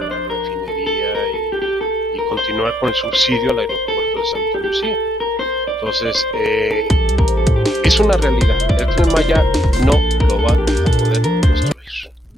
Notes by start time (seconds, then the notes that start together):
Already playing: C3 F3 D4
0.01 D5
0.11 C5
0.30 A#4
0.68 A4
0.86 A4
1.15 A#4
1.34 A4
1.52 G4
1.62 G4
1.81 A4
2.18 A#4
2.37 C5
2.65 D5
2.84 C5
3.03 D5
3.13 C5
3.32 A#4
3.69 C5
3.88 A4
4.17 A#4
4.35 A4
4.54 G4
4.64 G4
4.83 A4
5.20 A#4
5.39 C5
5.67 D5
5.86 C5
6.05 D5
6.15 C5
6.34 A#4
6.71 A4
6.90 A1 C3 G3 G4 A4, kick, closed hi-hat
7.09 C2, closed hi-hat
7.18 A1 A#4, kick
7.28 C5, closed hi-hat
7.37 A4
7.47 A2, kick, closed hi-hat
7.56 G4
7.65 G4, snare, closed hi-hat
7.75 closed hi-hat
7.84 A1 A4, kick, closed hi-hat
7.91 closed hi-hat
7.97 closed hi-hat
8.03 closed hi-hat
8.13 closed hi-hat
8.22 A#4, closed hi-hat
8.41 F1 E4 F4 C5, kick, closed hi-hat
8.60 E5, closed hi-hat
8.69 C2 D5, kick
8.79 closed hi-hat
8.88 E1 C5
8.98 F1, kick, cross-stick, closed hi-hat
9.04 D5, closed hi-hat
9.10 closed hi-hat
9.16 C5 D5, cross-stick, snare, closed hi-hat
9.35 F1 A#4 C5, kick
9.54 F2, snare, closed hi-hat
9.64 F1, kick
9.73 C5, open hi-hat
9.83 F1, kick
9.92 A#1 A#2 A#3 D4 A4, kick, closed hi-hat
10.11 closed hi-hat
10.20 A#1 A#4, kick
10.30 A#4, closed hi-hat
10.39 D2 A4
10.49 A#1, kick, closed hi-hat
10.58 G4
10.67 G4, snare, closed hi-hat
10.77 F2, closed hi-hat
10.86 A#2 A4, kick, closed hi-hat
10.93 closed hi-hat
10.99 closed hi-hat
11.05 closed hi-hat
11.15 closed hi-hat
11.24 F3 A#4, closed hi-hat
11.43 D2 C3 F3 C5, kick, closed hi-hat
11.62 D3 D5, closed hi-hat
11.66 closed hi-hat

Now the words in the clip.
la refinería y, continuar con el subsidio al aeropuerto de Santa Lucía. Entonces, eh, es una realidad. El tren Maya no lo van a poder construir,